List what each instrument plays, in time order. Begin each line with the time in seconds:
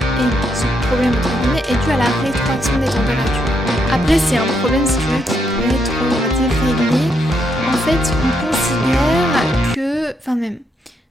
Already playing: distorted electric guitar C3, transistor combo organ G4 A#4 D5
0.01 picked electric bass C2, kick, ride
0.22 ride
0.29 picked electric bass G1, distorted electric guitar G2, kick
0.42 snare, ride
0.59 picked electric bass A#1, distorted electric guitar A#2, kick, ride
0.80 picked electric bass G1, distorted electric guitar G2, transistor combo organ G4 A#4 D5, kick, ride
1.03 ride
1.10 picked electric bass F1, distorted electric guitar F2, kick
1.24 snare, ride
1.41 picked electric bass C2, distorted electric guitar C3, kick, ride
1.50 muted distorted electric guitar stroke, muted picked electric bass stroke
1.64 ride
1.71 picked electric bass G1, distorted electric guitar G2, kick
1.85 ride
2.01 picked electric bass A#1, distorted electric guitar A#2
2.06 snare, ride
2.22 picked electric bass G1, distorted electric guitar G2
2.26 ride
2.33 picked electric bass C2, distorted electric guitar C3, kick
2.46 kick, ride
2.53 picked electric bass G1, distorted electric guitar G2
2.64 picked electric bass C#2, distorted electric guitar C#3, kick, ride
2.76 picked electric bass G1, distorted electric guitar G2
2.86 snare, ride
2.96 picked electric bass G1, distorted electric guitar G2, kick
3.05 picked electric bass C2, distorted electric guitar C3, ride
3.18 snare
3.24 picked electric bass D2, distorted electric guitar D3, kick, ride
3.44 picked electric bass G1, distorted electric guitar G2, kick, ride
3.65 picked electric bass A#1, distorted electric guitar A#2, snare, ride
3.75 picked electric bass G1, distorted electric guitar G2, kick
3.85 picked electric bass A#1, distorted electric guitar A#2, ride
3.95 picked electric bass F2, distorted electric guitar F3
4.04 distorted electric guitar D#3, kick, crash
4.08 picked electric bass D#2
4.28 crash
4.36 picked electric bass G2, distorted electric guitar G3
4.48 snare, crash
4.66 picked electric bass C3, distorted electric guitar C4, kick, crash
4.89 kick, crash
4.97 picked electric bass D#2, distorted electric guitar D#3
5.10 crash
5.18 muted distorted electric guitar stroke, muted picked electric bass stroke
5.27 picked electric bass G2, distorted electric guitar G3, crash
5.31 snare
5.50 crash
5.58 picked electric bass A#2, distorted electric guitar A#3
5.70 kick, crash
5.89 picked electric bass D#2, distorted electric guitar D#3, crash
6.10 snare, crash
6.17 picked electric bass C3, distorted electric guitar C4
6.30 kick, crash
6.50 picked electric bass D#2, distorted electric guitar D#3, kick, crash
6.72 crash
6.78 picked electric bass A#2, distorted electric guitar A#3
6.89 picked electric bass D#2, distorted electric guitar D#3, snare, crash
7.10 picked electric bass D#2, distorted electric guitar D#3, crash
7.29 picked electric bass F1, distorted electric guitar F2, transistor combo organ F4 C5 F5, kick, crash
7.52 crash
7.58 picked electric bass A#1, distorted electric guitar A#2
7.72 snare, crash
7.90 picked electric bass D#2, distorted electric guitar D#3, kick, crash
8.12 kick, crash
8.19 picked electric bass F1, distorted electric guitar F2
8.33 crash
8.42 muted distorted electric guitar stroke
8.51 picked electric bass A#1, distorted electric guitar A#2, snare, crash
8.73 crash
8.81 picked electric bass C2, distorted electric guitar C3
8.93 kick, crash
9.11 picked electric bass F1, distorted electric guitar F2, crash
9.34 snare, crash
9.42 picked electric bass D#2, distorted electric guitar D#3
9.53 picked electric bass A#1, distorted electric guitar A#2, kick, crash
9.70 distorted electric guitar F2